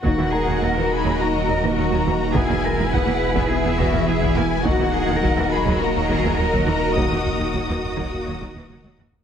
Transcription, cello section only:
X:1
M:4/4
L:1/8
Q:1/4=104
K:Ebphr
V:1 name="Cello section"
G A B A G B G2 | ^G B =B2 G _G ^G =E | G A B A G A B2 | G6- G z |]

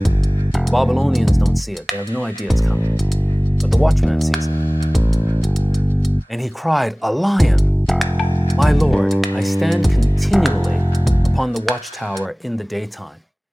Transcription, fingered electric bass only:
X:1
M:4/4
L:1/16
Q:"Swing 16ths" 1/4=98
K:Fmix
V:1 name="Fingered electric bass" clef=bass
G,,,3 F,,,6- F,,, z6 | A,,,3 G,,,6- G,,, E,,6 | A,,,3 G,,,4- G,,, z8 | G,,,3 F,,,6- F,,, G,,6 |
G,,,3 F,,,6- F,,, z6 |]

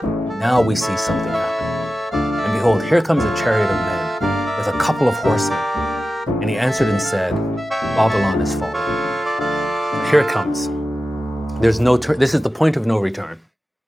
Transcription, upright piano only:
X:1
M:4/4
L:1/16
Q:1/4=115
K:Dm
V:1 name="Upright piano" clef=bass
[A,,,A,,^C,E,A,E]2 z2 [E,,,E,,C,E,A,E]2 z2 [A,,,A,,C,E,A,E]2 z2 [E,,,E,,C,E,A,E]2 z2 | [D,,D,F,A,F]2 z2 [A,,,A,,D,F,A,F]2 z2 [D,,D,F,A,F]2 z2 [A,,,A,,D,F,A,F]2 z2 | [G,,,G,,D,G,B,G]2 z2 [D,,D,G,B,G]2 z2 [G,,,G,,D,G,B,G]2 z2 [D,,D,G,B,G]2 z2 | [A,,,A,,D,F,A,F]2 z2 [A,,,A,,D,F,A,F]2 z2 [A,,,A,,^C,G,A,E]2 z2 [E,,,E,,C,G,A,E]2 z/2 =B,,,/2 =C,,/2 ^C,,/2 |
[D,,D,F,A,F]2 z2 [A,,,A,,D,F,A,F]2 z2 [D,,D,F,A,F]2 z2 [A,,,A,,D,F,A,F]2 z2 | [K:D] [D,,D,F,A,F]16 |]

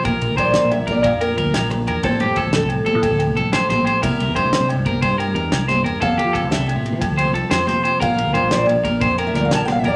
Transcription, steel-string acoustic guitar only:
X:1
M:12/8
L:1/16
Q:3/8=121
K:F
V:1 name="Steel-string acoustic guitar"
z4 d4 e2 d2 f2 B4 z6 | c6 A6 z12 | e6 c6 z12 | f6 e6 z12 |
f6 d6 z3 e d f a g f e d z |]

